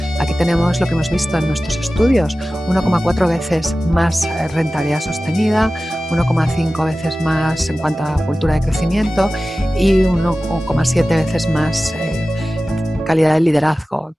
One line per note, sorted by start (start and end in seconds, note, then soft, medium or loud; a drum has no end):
0.00 0.40 D2 loud
0.00 0.54 A3 medium
0.00 0.16 D4 soft
0.00 1.11 D4 medium
0.00 0.16 F#4 medium
0.00 0.26 F#4 medium
0.00 0.14 D5 medium
0.00 0.87 F#5 loud
0.15 0.26 D4 soft
0.15 0.27 F#4 soft
0.15 0.27 D5 medium
0.15 shaker soft
0.26 0.55 D4 medium
0.26 0.82 F#4 medium
0.26 0.56 F#4 medium
0.26 0.54 A4 medium
0.26 0.56 D5 medium
0.26 shaker medium
0.44 shaker soft
0.55 1.08 B1 medium
0.55 1.39 A3 medium
0.55 0.73 D4 medium
0.55 0.73 F#4 medium
0.55 0.72 A4 medium
0.55 0.71 D5 medium
0.72 1.02 D4 soft
0.72 1.01 F#4 soft
0.72 1.00 D5 medium
0.72 shaker soft
0.83 1.96 F#4 medium
0.83 1.15 E5 medium
0.83 shaker medium
1.01 1.12 D4 soft
1.01 1.12 F#4 soft
1.01 1.12 D5 soft
1.01 shaker soft
1.11 1.64 C#2 medium
1.11 1.67 D4 medium
1.11 1.29 D4 medium
1.11 1.30 F#4 medium
1.11 1.28 A4 medium
1.11 1.65 D5 medium
1.11 1.27 D5 medium
1.29 1.40 D4 soft
1.29 1.40 F#4 soft
1.29 1.40 D5 medium
1.29 shaker soft
1.40 1.96 A3 medium
1.40 1.67 D4 medium
1.40 1.68 F#4 medium
1.40 1.66 A4 medium
1.40 1.66 D5 medium
1.40 shaker medium
1.57 shaker soft
1.63 1.95 A4 medium
1.63 1.73 E5 medium
1.68 1.94 A1 medium
1.68 2.24 D4 medium
1.68 1.95 D4 medium
1.68 1.96 F#4 medium
1.68 1.97 D5 medium
1.68 1.84 D5 medium
1.83 1.92 C#5 medium
1.83 shaker soft
1.91 1.97 D5 medium
1.96 2.77 D2 loud
1.96 2.80 A3 medium
1.96 2.13 D4 medium
1.96 2.13 F#4 medium
1.96 2.52 F#4 medium
1.96 2.13 A4 medium
1.96 2.10 D5 medium
1.96 2.11 D5 medium
1.96 shaker medium
2.12 2.43 D4 soft
2.12 2.39 D5 medium
2.12 shaker soft
2.25 3.36 D4 medium
2.25 3.91 F#5 medium
2.25 shaker medium
2.40 2.51 D4 soft
2.40 2.52 F#4 soft
2.40 2.52 D5 medium
2.40 shaker soft
2.51 2.79 D4 medium
2.51 2.80 F#4 medium
2.51 3.08 F#4 medium
2.51 2.77 A4 medium
2.51 2.78 D5 medium
2.51 shaker medium
2.71 shaker medium
2.79 3.07 A1 medium
2.79 3.65 A3 medium
2.79 2.97 D4 medium
2.79 2.97 F#4 medium
2.79 2.97 A4 medium
2.83 2.95 D5 medium
2.96 3.26 D4 soft
2.96 3.25 F#4 medium
2.96 3.23 D5 medium
2.96 shaker soft
3.09 3.61 D2 loud
3.09 4.00 F#4 medium
3.09 shaker medium
3.25 3.35 D4 soft
3.25 3.37 D5 medium
3.25 shaker soft
3.36 3.54 D4 medium
3.36 4.00 D4 medium
3.36 3.53 F#4 medium
3.36 3.53 A4 medium
3.36 3.51 D5 medium
3.53 3.63 D4 medium
3.53 3.63 D5 medium
3.53 shaker soft
3.64 3.91 D2 loud
3.64 4.01 A3 medium
3.64 3.93 D4 medium
3.64 3.93 F#4 loud
3.64 3.92 A4 medium
3.64 3.94 D5 medium
3.64 shaker medium
3.81 shaker soft
3.92 4.91 E2 medium
3.92 4.21 E3 medium
3.92 4.11 E4 medium
3.92 4.10 G4 medium
3.92 4.09 E5 medium
4.10 4.21 E4 soft
4.10 4.21 B4 soft
4.10 4.22 E5 soft
4.10 shaker medium
4.21 6.46 E3 medium
4.21 4.39 E4 medium
4.21 4.39 G4 medium
4.21 4.76 G4 medium
4.21 4.39 B4 medium
4.21 4.37 E5 medium
4.21 4.48 G5 loud
4.21 shaker medium
4.38 4.68 E4 soft
4.38 4.67 B4 soft
4.38 4.64 E5 medium
4.38 shaker soft
4.48 5.62 E4 medium
4.48 5.36 G5 loud
4.48 shaker soft
4.65 4.78 E4 soft
4.65 4.78 B4 soft
4.65 4.77 E5 medium
4.65 shaker soft
4.77 5.06 E4 medium
4.77 5.33 G4 medium
4.77 5.04 G4 medium
4.77 5.07 B4 medium
4.77 5.07 E5 medium
4.77 shaker medium
4.95 shaker medium
5.05 5.58 G2 medium
5.05 5.89 B3 medium
5.05 5.23 E4 medium
5.05 5.23 G4 medium
5.05 5.20 E5 medium
5.21 5.51 E4 soft
5.21 5.50 B4 soft
5.21 5.49 E5 medium
5.21 shaker medium
5.34 6.46 G4 medium
5.34 5.63 F#5 medium
5.34 shaker medium
5.50 5.62 E4 soft
5.50 5.63 B4 soft
5.50 5.62 E5 soft
5.50 shaker soft
5.61 6.15 E2 medium
5.61 6.19 E4 medium
5.61 5.80 E4 medium
5.61 5.79 G4 medium
5.61 5.79 B4 medium
5.61 5.78 E5 medium
5.61 6.47 G5 loud
5.79 5.90 E4 soft
5.79 5.90 B4 soft
5.79 5.90 E5 medium
5.79 shaker soft
5.90 7.30 B3 medium
5.90 6.18 E4 medium
5.90 6.17 G4 medium
5.90 6.19 B4 medium
5.90 6.20 E5 medium
5.90 shaker medium
6.08 shaker soft
6.18 6.45 B1 medium
6.18 6.76 E4 medium
6.18 6.36 E4 medium
6.18 6.36 G4 medium
6.18 6.34 E5 medium
6.35 6.46 E4 soft
6.35 6.46 B4 soft
6.35 6.47 E5 soft
6.35 shaker medium
6.46 7.31 E2 loud
6.46 8.73 E3 medium
6.46 6.64 E4 medium
6.46 6.64 G4 medium
6.46 7.03 G4 medium
6.46 6.64 B4 medium
6.46 6.63 E5 medium
6.46 6.76 F#5 medium
6.46 shaker medium
6.65 6.94 E4 soft
6.65 6.93 B4 medium
6.65 6.92 E5 medium
6.65 shaker soft
6.74 7.88 E4 medium
6.74 8.44 E5 medium
6.74 shaker medium
6.92 7.04 B4 medium
6.92 7.04 E5 medium
6.92 shaker soft
6.96 7.04 E4 soft
7.03 7.33 E4 medium
7.03 7.58 G4 medium
7.03 7.31 G4 medium
7.03 7.33 B4 medium
7.03 7.33 E5 medium
7.03 shaker medium
7.20 shaker medium
7.31 7.58 B1 medium
7.31 8.16 B3 medium
7.31 7.50 E4 medium
7.31 7.49 G4 medium
7.31 shaker soft
7.35 7.51 B4 medium
7.35 7.49 E5 medium
7.49 7.79 E4 soft
7.49 7.79 B4 soft
7.49 7.78 E5 medium
7.49 shaker soft
7.60 8.12 E2 loud
7.60 8.73 G4 medium
7.60 shaker medium
7.77 7.90 B4 soft
7.77 7.89 E5 medium
7.77 shaker soft
7.83 7.90 E4 medium
7.88 8.45 E4 medium
7.88 8.06 G4 medium
7.88 shaker medium
7.93 8.07 B4 medium
7.93 8.06 E5 medium
8.05 8.18 B4 medium
8.05 8.18 E5 medium
8.05 shaker soft
8.10 8.16 E4 soft
8.16 8.42 G2 medium
8.16 8.80 B3 medium
8.16 8.45 E4 medium
8.16 8.44 G4 medium
8.16 8.46 B4 loud
8.16 8.46 E5 loud
8.16 shaker medium
8.33 shaker soft
8.44 8.70 E1 medium
8.44 9.01 E4 medium
8.44 8.62 E4 medium
8.44 8.62 G4 medium
8.48 8.62 E5 medium
8.62 8.75 B4 soft
8.62 8.73 E5 medium
8.62 shaker soft
8.66 8.74 E4 soft
8.71 9.42 A1 loud
8.71 10.97 E3 medium
8.71 8.91 C#4 medium
8.71 8.90 E4 medium
8.71 8.90 A4 medium
8.71 9.29 A4 medium
8.71 8.87 F#5 loud
8.71 shaker medium
8.76 8.89 C#5 medium
8.90 9.19 C#4 soft
8.90 9.19 E4 soft
8.90 9.17 C#5 medium
8.90 shaker medium
9.01 10.14 C#4 medium
9.01 9.83 F#5 medium
9.01 shaker soft
9.18 9.30 C#4 soft
9.18 9.30 E4 soft
9.18 9.30 C#5 medium
9.18 shaker soft
9.30 9.58 C#4 medium
9.30 9.59 E4 medium
9.30 9.57 A4 medium
9.30 9.85 A4 medium
9.30 9.57 C#5 medium
9.30 shaker medium
9.47 shaker soft
9.58 10.10 F#1 medium
9.58 10.42 A3 medium
9.58 9.76 C#4 medium
9.58 9.76 E4 medium
9.58 9.75 A4 medium
9.58 9.74 C#5 medium
9.75 10.04 C#4 soft
9.75 10.03 E4 soft
9.75 10.02 C#5 soft
9.75 shaker soft
9.86 10.98 A4 medium
9.86 10.13 E5 medium
9.86 shaker medium
10.03 10.14 C#4 soft
10.03 10.15 E4 soft
10.03 10.13 C#5 soft
10.03 shaker soft
10.14 10.66 G1 medium
10.14 10.32 C#4 medium
10.14 10.70 C#4 medium
10.14 10.31 E4 medium
10.14 10.30 A4 soft
10.14 10.96 C#5 medium
10.14 10.29 C#5 medium
10.30 10.41 C#4 soft
10.30 10.41 E4 soft
10.30 10.42 C#5 soft
10.30 shaker soft
10.41 11.82 A3 medium
10.41 10.69 C#4 medium
10.41 10.70 E4 medium
10.41 10.67 A4 medium
10.41 10.68 C#5 medium
10.41 shaker medium
10.60 shaker soft
10.68 10.97 E1 medium
10.68 10.97 C#4 medium
10.68 11.25 C#4 medium
10.68 10.98 E4 medium
10.68 10.96 A4 medium
10.68 10.99 C#5 medium
10.88 shaker medium
10.98 11.80 A1 loud
10.98 13.13 E3 medium
10.98 11.16 C#4 medium
10.98 11.16 E4 medium
10.98 11.14 A4 medium
10.98 11.54 A4 medium
10.98 11.13 C#5 medium
10.98 11.30 C#5 medium
10.98 shaker medium
11.14 11.45 C#4 soft
11.14 11.43 E4 medium
11.14 11.42 C#5 soft
11.14 shaker medium
11.26 12.39 C#4 medium
11.26 12.97 E5 medium
11.26 shaker medium
11.43 11.54 C#4 soft
11.43 11.55 E4 medium
11.43 11.55 C#5 soft
11.43 shaker soft
11.54 11.81 C#4 medium
11.54 11.83 E4 medium
11.54 11.81 A4 medium
11.54 12.10 A4 medium
11.54 11.84 C#5 medium
11.54 shaker medium
11.73 shaker medium
11.82 12.09 E2 medium
11.82 12.66 A3 medium
11.82 12.00 C#4 medium
11.82 11.99 E4 medium
11.82 12.00 A4 medium
11.82 11.98 C#5 medium
11.99 12.29 C#4 soft
11.99 12.28 E4 medium
11.99 12.26 C#5 medium
11.99 shaker soft
12.11 12.64 A1 medium
12.11 13.13 A4 medium
12.11 shaker medium
12.28 12.38 C#4 soft
12.28 12.40 E4 soft
12.28 12.40 C#5 medium
12.28 shaker soft
12.38 12.57 C#4 medium
12.38 12.95 C#4 medium
12.38 12.57 E4 medium
12.38 12.56 A4 medium
12.38 12.55 C#5 medium
12.56 12.67 C#4 soft
12.56 12.68 E4 medium
12.56 12.68 C#5 medium
12.56 shaker soft
12.67 12.94 A1 loud
12.67 13.13 A3 medium
12.67 12.97 C#4 medium
12.67 12.97 E4 loud
12.67 12.95 A4 medium
12.67 12.96 C#5 medium
12.67 shaker medium
12.85 shaker soft
12.95 13.13 F#1 medium
12.95 13.13 C#4 medium
12.95 13.13 E4 medium
12.95 13.13 A4 medium
12.99 13.13 C#5 medium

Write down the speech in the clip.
Aquí tenemos lo que hemos visto en nuestros estudios, 1,4 veces más eh, rentabilidad sostenida, 1,5 veces más en cuanto a cultura de crecimiento y 1,7 veces más eh, calidad de liderazgo.